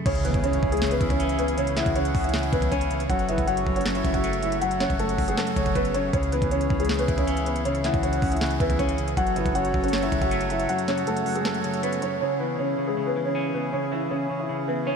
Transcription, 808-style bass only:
0.06 0.33 C#2 loud
0.34 0.62 C#2 loud
0.63 0.99 C#2 loud
1.01 1.83 C#2 loud
1.86 2.13 C#2 loud
2.15 2.51 C#2 loud
2.53 3.07 C#2 loud
3.10 3.37 F#1 loud
3.38 3.65 F#1 loud
3.67 4.03 F#1 loud
4.05 4.87 F#1 loud
4.90 5.17 F#1 loud
5.18 5.37 F#1 loud
5.56 6.11 F#1 loud
6.13 6.41 C#2 loud
6.42 6.69 C#2 loud
6.70 7.07 C#2 loud
7.08 7.90 C#2 loud
7.94 8.21 C#2 loud
8.22 8.59 C#2 loud
8.60 9.15 C#2 loud
9.17 9.45 F#1 loud
9.46 9.73 F#1 loud
9.74 10.11 F#1 loud
10.12 10.21 F#1 loud
10.22 10.67 F#1 loud

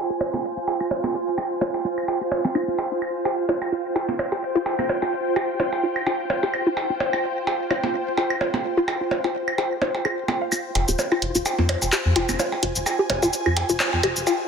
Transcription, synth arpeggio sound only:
0.10 0.14 G4 medium
0.33 0.36 F4 medium
0.57 0.61 F4 medium
0.80 0.87 F4 medium
1.14 1.19 G4 medium
1.38 1.41 F4 medium
1.61 1.66 F4 medium
1.85 1.92 F4 medium
2.21 2.25 G4 medium
2.44 2.49 C4 medium
2.55 2.58 D#4 medium
2.68 2.74 F4 medium
2.92 2.98 D#4 medium
3.26 3.30 G4 medium
3.49 3.52 F4 medium
3.72 3.77 F4 medium
3.96 4.03 F4 medium
4.32 4.36 G4 medium
4.55 4.58 F4 loud
4.79 4.83 F4 medium
5.02 5.09 F4 medium
5.36 5.41 G4 medium
5.60 5.63 F4 loud
5.83 5.88 F4 medium
6.07 6.14 F4 medium
6.43 6.47 G4 medium
6.67 6.69 F4 medium
6.90 6.94 F4 medium
7.13 7.20 F4 medium
7.47 7.52 G4 medium
7.71 7.74 F4 loud
7.94 7.99 F4 medium
8.18 8.25 F4 medium
8.54 8.58 G4 medium
8.77 8.80 F4 loud
9.01 9.05 F4 medium
9.24 9.30 F4 medium
9.58 9.63 G4 medium
9.82 9.85 D#4 medium
10.05 10.10 G#4 medium
10.29 10.34 F4 medium
10.42 10.46 F5 medium
10.52 10.60 F4 medium
10.89 10.93 G4 medium
11.12 11.14 F4 loud
11.35 11.39 F4 medium
11.59 11.65 F4 medium
11.93 11.98 G4 medium
12.16 12.19 F4 loud
12.39 12.44 F4 medium
12.63 12.70 F4 medium
12.99 13.03 G4 medium
13.23 13.25 F4 loud
13.46 13.50 F4 medium
13.69 13.76 F4 medium
14.03 14.09 G4 medium
14.27 14.30 F4 medium

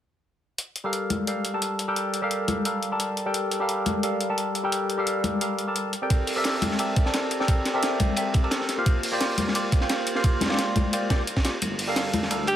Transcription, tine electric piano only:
0.84 1.25 G3 medium
0.84 1.25 G4 medium
0.84 1.26 A4 medium
0.84 1.26 A#4 medium
0.84 1.26 F5 loud
1.27 1.51 G3 medium
1.27 1.52 G4 medium
1.27 1.52 A4 medium
1.27 1.52 A#4 medium
1.27 1.52 F5 medium
1.53 1.86 G3 medium
1.53 1.86 G4 medium
1.53 1.86 A4 medium
1.53 1.86 A#4 medium
1.53 1.86 A5 medium
1.88 2.20 G3 medium
1.88 2.20 G4 medium
1.88 2.21 A4 medium
1.88 2.21 A#4 medium
1.88 2.21 G5 medium
2.22 2.63 G3 medium
2.22 2.63 G4 medium
2.22 2.63 A4 medium
2.22 2.64 A#4 medium
2.22 2.64 F5 loud
2.65 2.89 G3 medium
2.65 2.90 G4 medium
2.65 2.90 A4 medium
2.65 2.90 A#4 medium
2.65 2.90 F5 medium
2.91 3.24 G3 medium
2.91 3.24 G4 medium
2.91 3.24 A4 medium
2.91 3.24 A#4 medium
2.91 3.24 A5 medium
3.26 3.58 G3 medium
3.26 3.58 G4 medium
3.26 3.59 A4 medium
3.26 3.59 A#4 medium
3.26 3.59 G5 medium
3.60 4.01 G3 medium
3.60 4.01 G4 medium
3.60 4.01 A4 medium
3.60 4.02 A#4 medium
3.60 4.02 F5 loud
4.03 4.27 G3 medium
4.03 4.27 G4 medium
4.03 4.28 A4 medium
4.03 4.28 A#4 medium
4.03 4.28 F5 medium
4.29 4.62 G3 medium
4.29 4.62 G4 medium
4.29 4.62 A4 medium
4.29 4.62 A#4 medium
4.29 4.62 A5 medium
4.64 4.96 G3 medium
4.64 4.96 G4 medium
4.64 4.96 A4 medium
4.64 4.97 A#4 medium
4.64 4.97 G5 medium
4.98 5.39 G3 medium
4.98 5.39 G4 medium
4.98 5.39 A4 medium
4.98 5.40 A#4 medium
4.98 5.40 F5 loud
5.41 5.65 G3 medium
5.41 5.65 G4 medium
5.41 5.65 A4 medium
5.41 5.66 A#4 medium
5.41 5.66 F5 medium
5.67 5.92 G3 medium
5.67 5.92 G4 medium
5.67 5.92 A4 medium
5.67 5.92 A#4 medium
5.67 5.92 A5 medium
6.02 6.34 C4 medium
6.02 6.34 G4 medium
6.02 6.34 A4 medium
6.02 6.35 A#4 medium
6.02 6.35 D5 medium
6.02 6.35 G5 medium
6.36 6.77 C4 medium
6.36 6.77 G4 medium
6.36 6.77 A4 medium
6.36 6.77 A#4 medium
6.36 6.78 D5 medium
6.36 6.78 E5 loud
6.79 7.03 C4 medium
6.79 7.03 G4 medium
6.79 7.03 A4 medium
6.79 7.04 A#4 medium
6.79 7.04 D5 medium
6.79 7.04 E5 medium
7.05 7.38 C4 medium
7.05 7.38 G4 medium
7.05 7.38 A4 medium
7.05 7.38 A#4 medium
7.05 7.38 D5 medium
7.05 7.38 A5 medium
7.40 7.72 C4 medium
7.40 7.72 G4 medium
7.40 7.72 A4 medium
7.40 7.72 A#4 medium
7.40 7.73 D5 medium
7.40 7.73 G5 medium
7.74 8.15 C4 medium
7.74 8.15 G4 medium
7.74 8.15 A4 medium
7.74 8.15 A#4 medium
7.74 8.16 D5 medium
7.74 8.16 E5 loud
8.17 8.41 C4 medium
8.17 8.41 G4 medium
8.17 8.41 A4 medium
8.17 8.42 A#4 medium
8.17 8.42 D5 medium
8.17 8.42 E5 medium
8.43 8.76 C4 medium
8.43 8.76 G4 medium
8.43 8.76 A4 medium
8.43 8.76 A#4 medium
8.43 8.76 D5 medium
8.43 8.76 A5 medium
8.78 9.10 A#3 medium
8.78 9.10 F4 medium
8.78 9.10 G4 medium
8.78 9.10 C5 medium
8.78 9.11 F5 loud
9.12 9.53 A#3 medium
9.12 9.53 F4 medium
9.12 9.53 G4 medium
9.12 9.53 C5 medium
9.12 9.54 D5 loud
9.55 9.79 A#3 medium
9.55 9.79 F4 medium
9.55 9.79 G4 medium
9.55 9.79 C5 medium
9.55 9.80 D5 medium
9.81 10.14 A#3 medium
9.81 10.14 F4 medium
9.81 10.14 G4 medium
9.81 10.14 C5 medium
9.81 10.14 G5 medium
10.16 10.48 A#3 medium
10.16 10.48 F4 medium
10.16 10.48 G4 medium
10.16 10.48 C5 medium
10.16 10.49 F5 loud
10.49 10.91 A#3 loud
10.49 10.91 F4 medium
10.49 10.91 G4 medium
10.49 10.91 C5 medium
10.49 10.92 D5 loud
10.93 11.08 A#3 medium
10.93 11.09 F4 medium
10.93 11.09 G4 medium
10.93 11.09 C5 medium
10.93 11.09 D5 medium
11.10 11.22 A#3 medium
11.10 11.22 F4 medium
11.10 11.22 G4 medium
11.10 11.22 C5 medium
11.10 11.22 D5 medium
11.44 11.56 A#3 medium
11.44 11.56 F4 medium
11.44 11.56 G4 medium
11.44 11.56 C5 medium
11.44 11.57 D5 medium
11.87 12.28 G3 medium
11.87 12.29 G4 medium
11.87 12.29 A4 medium
11.87 12.29 A#4 medium
11.87 12.29 F5 loud
12.30 12.55 G3 medium
12.30 12.55 G4 medium
12.30 12.55 A4 medium
12.30 12.55 A#4 medium
12.30 12.55 F5 medium

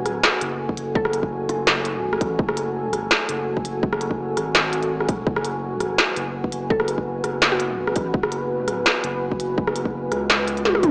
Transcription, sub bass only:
0.00 0.22 F#1 loud
0.41 1.48 F#1 medium
1.49 2.20 F#1 loud
2.21 2.38 A1 loud
2.39 3.10 F#1 loud
3.29 4.35 F#1 medium
4.37 5.07 G#1 medium
5.09 5.25 E1 loud
5.27 5.97 F#1 loud
6.16 7.23 F#1 medium
7.24 7.95 F#1 loud
7.96 8.13 A1 medium
8.14 8.84 F#1 loud
9.04 10.10 F#1 loud
10.12 10.82 C#2 loud
10.83 10.91 F#1 loud

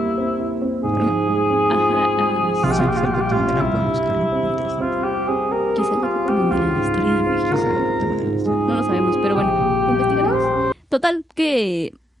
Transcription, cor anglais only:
0.00 0.40 E4 soft
0.83 2.65 G#4 medium
2.64 2.73 F4 soft
2.71 2.81 G4 soft
2.79 2.91 F4 soft
2.89 2.99 G4 soft
2.97 3.06 F4 soft
3.05 3.15 G4 soft
3.14 3.22 F4 soft
3.21 3.33 G4 soft
3.32 3.62 F4 medium
3.60 4.80 E4 soft
4.81 5.05 F4 soft
5.04 5.30 G4 soft
5.28 5.53 G#4 soft
5.52 5.80 A#4 soft
5.79 6.05 G#4 soft
6.03 6.30 F4 soft
6.29 6.53 G4 soft
6.51 7.54 F4 soft
7.53 8.18 A#4 medium
8.46 9.37 G#4 soft
9.35 10.33 G4 medium
10.32 10.72 C5 medium

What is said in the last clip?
Pero bueno, Ajá, ah, si no sí. saben qué es el efecto Mandela, pueden buscarlo. Muy interesante. Quizá haya efecto Mandela en la historia de México. Quizá hay efecto Mandela en la historia. No lo sabemos, pero bueno, lo investigaremos. Total, que...